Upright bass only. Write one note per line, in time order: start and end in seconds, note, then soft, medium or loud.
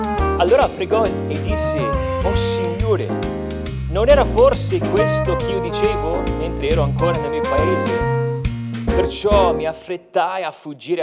0.00 0.17 D2 medium
0.18 0.60 D#2 medium
0.62 1.04 F2 medium
1.06 1.48 G2 medium
1.48 1.90 D#2 medium
1.92 2.34 F2 medium
2.34 2.77 G2 medium
2.80 3.22 G#2 medium
3.23 3.65 D#2 medium
3.66 4.08 C2 medium
4.09 4.52 A#1 medium
4.53 4.95 G#1 medium
4.96 5.39 C2 medium
5.40 5.82 A#1 medium
5.84 6.26 G#1 medium
6.27 6.69 A#1 medium
6.71 7.13 C2 medium
7.14 7.56 D#2 medium
7.58 8.00 G2 medium
8.00 8.43 C3 medium
8.45 8.87 A#2 medium
8.87 9.03 D#2 medium
9.31 9.57 D#2 medium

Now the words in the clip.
Allora pregò e disse, oh Signore, non era forse questo che io dicevo mentre ero ancora nel mio paese? Perciò mi affrettai a fuggire